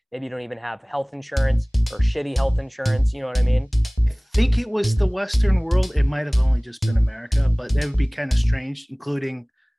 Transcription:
1.37 1.46 A1 medium
1.37 open hi-hat medium
1.49 1.58 A1 medium
1.74 1.83 A1 medium
1.74 open hi-hat medium
1.86 open hi-hat loud
1.99 2.08 A1 medium
2.36 2.45 A1 medium
2.36 open hi-hat medium
2.49 2.57 A1 medium
2.86 2.95 A2 medium
2.86 open hi-hat medium
2.98 3.07 A1 medium
3.35 3.44 A1 medium
3.35 open hi-hat medium
3.48 3.57 A1 medium
3.73 3.81 A1 medium
3.73 open hi-hat medium
3.85 open hi-hat loud
3.98 4.06 A1 medium
4.34 4.43 A1 medium
4.34 open hi-hat loud
4.47 4.56 A1 medium
4.84 4.93 A2 medium
4.84 open hi-hat loud
4.97 5.05 A1 medium
5.33 5.43 A1 medium
5.33 open hi-hat loud
5.46 5.55 A1 medium
5.71 5.80 A1 medium
5.71 open hi-hat medium
5.83 open hi-hat loud
5.96 6.05 A1 medium
6.33 6.42 A1 medium
6.33 open hi-hat loud
6.46 6.54 A1 medium
6.82 6.91 A2 medium
6.82 open hi-hat loud
6.95 7.04 A1 medium
7.32 7.41 A1 medium
7.32 open hi-hat loud
7.45 7.53 A1 medium
7.69 7.78 A1 medium
7.69 open hi-hat medium
7.81 open hi-hat loud
7.94 8.03 A1 medium
8.31 8.40 A1 medium
8.31 open hi-hat loud
8.44 8.52 A1 medium

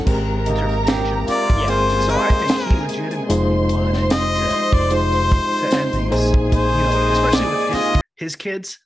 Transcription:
0.06 1.24 G#1 loud
0.06 3.26 C3 medium
0.06 6.07 G#3 medium
0.06 1.19 G#3 medium
0.06 3.26 A#3 medium
0.06 1.20 C4 medium
0.06 1.20 G4 medium
0.06 3.26 A#4 medium
0.06 1.65 A#4 medium
0.06 1.20 A#4 medium
0.06 1.65 A#5 medium
0.06 kick medium
0.06 crash medium
0.06 tambourine soft
0.46 0.79 C3 medium
0.46 0.79 A#3 medium
0.46 0.79 D#4 medium
0.46 closed hi-hat medium
0.69 tambourine soft
0.87 1.20 D#3 medium
0.87 1.20 C4 medium
0.87 1.20 G4 medium
0.87 snare loud
0.87 closed hi-hat medium
0.87 tambourine medium
1.27 2.04 C3 medium
1.27 2.04 A#3 medium
1.27 2.04 F4 loud
1.27 1.71 D5 loud
1.27 muted fingered electric bass stroke soft
1.27 snare soft
1.27 closed hi-hat medium
1.27 tambourine medium
1.50 2.15 G1 medium
1.50 kick medium
1.50 tambourine soft
1.68 2.81 G#3 medium
1.68 2.81 C4 medium
1.68 2.81 G#4 medium
1.68 3.27 G#4 medium
1.68 2.82 C5 medium
1.68 2.09 C5 loud
1.68 3.27 G#5 medium
1.68 closed hi-hat medium
1.68 tambourine soft
1.90 tambourine medium
2.08 2.41 C3 medium
2.08 2.41 A#3 medium
2.08 2.41 D#4 medium
2.08 2.65 C5 medium
2.08 closed hi-hat medium
2.08 tambourine soft
2.30 kick medium
2.48 snare loud
2.48 closed hi-hat medium
2.48 tambourine medium
2.65 2.86 A#4 medium
2.71 kick medium
2.89 closed hi-hat medium
2.89 tambourine medium
3.11 closed hi-hat soft
3.29 4.47 F1 medium
3.29 8.01 C3 medium
3.29 6.09 F3 medium
3.29 4.42 G#3 medium
3.29 4.42 D#4 medium
3.29 8.01 D#4 medium
3.29 4.43 F4 medium
3.29 4.43 C5 medium
3.29 6.09 C5 medium
3.29 6.09 C6 loud
3.29 closed hi-hat medium
3.29 tambourine soft
3.69 closed hi-hat medium
3.93 snare soft
4.10 4.75 D#5 loud
4.10 snare loud
4.10 closed hi-hat medium
4.10 tambourine medium
4.50 muted fingered electric bass stroke soft
4.50 closed hi-hat medium
4.50 tambourine medium
4.72 5.38 F1 medium
4.72 4.95 D5 medium
4.72 kick medium
4.72 tambourine soft
4.90 6.04 G#3 medium
4.90 6.04 D#4 medium
4.90 6.04 F4 medium
4.90 6.04 C5 medium
4.90 6.13 C5 medium
4.90 closed hi-hat medium
4.90 tambourine soft
5.12 tambourine medium
5.31 kick medium
5.31 closed hi-hat medium
5.31 tambourine soft
5.53 tambourine soft
5.71 snare loud
5.71 closed hi-hat medium
5.71 tambourine medium
5.93 6.08 G#1 medium
5.93 closed hi-hat medium
6.11 7.43 A#1 medium
6.11 8.01 G#3 medium
6.11 7.41 A#3 medium
6.11 8.01 A#3 medium
6.11 7.42 D#4 medium
6.11 7.42 G#4 medium
6.11 8.01 G#4 medium
6.11 7.42 C5 loud
6.11 8.01 G#5 medium
6.11 closed hi-hat medium
6.11 tambourine medium
6.34 kick medium
6.52 7.37 C5 medium
6.52 kick medium
6.52 closed hi-hat medium
6.52 tambourine soft
6.92 7.25 C3 medium
6.92 7.25 G#3 medium
6.92 7.25 D#4 medium
6.92 closed hi-hat medium
7.15 snare soft
7.33 7.65 F3 medium
7.33 7.65 D#4 medium
7.33 7.65 G#4 medium
7.33 7.69 D5 loud
7.33 snare loud
7.33 closed hi-hat medium
7.33 tambourine loud
7.69 8.01 C3 loud
7.69 8.01 G#3 medium
7.69 8.01 F4 loud
7.69 7.76 D5 medium
7.69 muted fingered electric bass stroke soft
7.69 closed hi-hat medium
7.69 tambourine medium
7.73 8.01 D#5 loud
7.73 snare soft
7.95 8.01 D2 medium
7.95 kick medium

